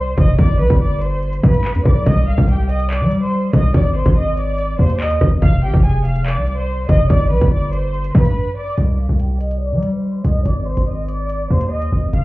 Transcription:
Already playing: C2 C5 C6
0.18 F1 D#5 D#6, kick, closed hi-hat
0.38 G1 D5 D6, kick, closed hi-hat
0.59 B1 B4 B5
0.70 G1, kick, closed hi-hat
0.80 D5 D6
1.02 C5 C6, closed hi-hat
1.23 closed hi-hat
1.33 closed hi-hat
1.43 G2 B4 B5, kick
1.54 closed hi-hat
1.65 clap
1.75 D2, closed hi-hat
1.85 B1 D5 D6, kick, cross-stick
2.06 C2 D#5 D#6, kick, closed hi-hat
2.27 F5 F6
2.38 C2, kick
2.48 G4 G5, closed hi-hat
2.69 D#5 D#6, closed hi-hat
2.80 closed hi-hat
2.90 D5 D6, clap
3.01 G3
3.11 closed hi-hat
3.22 C5 C6
3.53 C2 D#5 D#6, kick, closed hi-hat
3.74 G#1 D5 D6, kick, closed hi-hat
3.95 C5 C6
4.06 G#1, kick, closed hi-hat
4.16 D#5 D#6
4.37 D5 D6, closed hi-hat
4.58 closed hi-hat
4.79 D#2 C5 C6
4.90 closed hi-hat
5.00 D#5 D#6, clap
5.11 closed hi-hat
5.21 G#1, kick, cross-stick
5.42 F1 F5 F6, kick, closed hi-hat
5.63 G#1 G4 G5
5.74 F1, kick
5.84 G#4 G#5, closed hi-hat
6.05 F5 F6, closed hi-hat
6.16 closed hi-hat
6.26 D5 D6, clap
6.36 C2
6.47 closed hi-hat
6.57 C5 C6
6.89 F1 D#5 D#6, kick, closed hi-hat
7.09 G1 D5 D6, kick, closed hi-hat
7.31 B1 B4 B5
7.41 G1, kick, closed hi-hat
7.52 D5 D6
7.73 C5 C6, closed hi-hat
7.94 closed hi-hat
8.04 closed hi-hat
8.15 G2 B4 B5, kick
8.25 closed hi-hat
8.57 D5 D6
8.77 C2 D#5 D#6, closed hi-hat
8.99 F5 F6
9.09 C2
9.20 G4 G5, closed hi-hat
9.40 D#5 D#6, closed hi-hat
9.51 closed hi-hat
9.61 D5 D6
9.72 G3
9.83 closed hi-hat
9.93 C5 C6
10.25 C2 D#5 D#6, closed hi-hat
10.46 G#1 D5 D6, closed hi-hat
10.66 C5 C6
10.77 G#1, closed hi-hat
10.87 D#5 D#6
11.08 D5 D6, closed hi-hat
11.29 closed hi-hat
11.50 D#2 C5 C6
11.61 closed hi-hat
11.71 D#5 D#6
11.82 closed hi-hat
11.92 G#1
12.13 F1 F5 F6, closed hi-hat

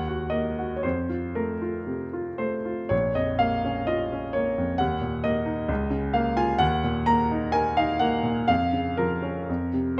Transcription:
Already playing: D#2 F#5
0.08 F#4
0.30 A#3 D#5
0.58 F#4
0.76 C#5
0.83 F2 C5
1.09 F4
1.35 A3 A#4
1.62 F4
1.87 C3
2.13 F4
2.38 A3 C5
2.65 F4
2.89 A#1 C#5
3.15 F2 D#5
3.39 A#3 F5
3.65 C#4
3.87 F4 D#5
4.12 C#4
4.33 A#3 C#5
4.58 F2
4.78 D#2 F#5
5.01 A#2
5.24 A#3 D#5
5.46 D#4
5.68 C#2
5.91 C#3
6.13 A#3 F5
6.37 F4 G#5
6.59 D#2 F#5
6.84 A#2
7.06 A#3 A#5
7.31 D#4
7.52 A#4 G#5
7.77 D#4 F5
7.99 A#3 F#5
8.23 A#2
8.48 F2 F5
8.73 C#3
8.97 F3 A#4
9.22 C#4
9.49 F2
9.73 C3

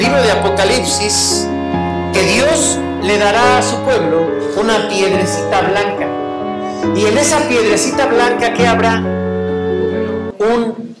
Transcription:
0.03 F2 C#4 G#4 F5
0.46 C#5
0.67 F4
0.88 C#4 G#4
1.30 G#3 F4
1.52 C#4
1.73 F2 G#5
1.94 F4
2.15 C#4 B4 C#5
2.36 F4
2.57 C#4 F4 C#5
2.78 C#4
3.00 G#3 G#4
3.21 G#4
3.42 G#2 G#4 C#5
3.85 B4 G#5
4.06 B4
4.27 D4 G#4 A4
4.69 G#3 G#4 B4
4.91 G#4
5.13 G#2 D5
5.34 B4
5.55 G#4 B4
5.76 B4
5.98 D4 F#4 G#5
6.19 G#4
6.40 G#3 D5
6.61 D5
6.83 G#2 E4 B4
7.27 B4 E5
7.48 G#4
7.70 D4 E4
7.93 A4
8.14 G#3 F#4 G#4
8.37 E4 G#4
8.58 F#2 C#4 F#4
8.81 A4
9.04 F#4 A4 C#5
9.25 A4
9.48 C#4 F#5
9.70 F#4
9.93 A3 C#5
10.15 C#5

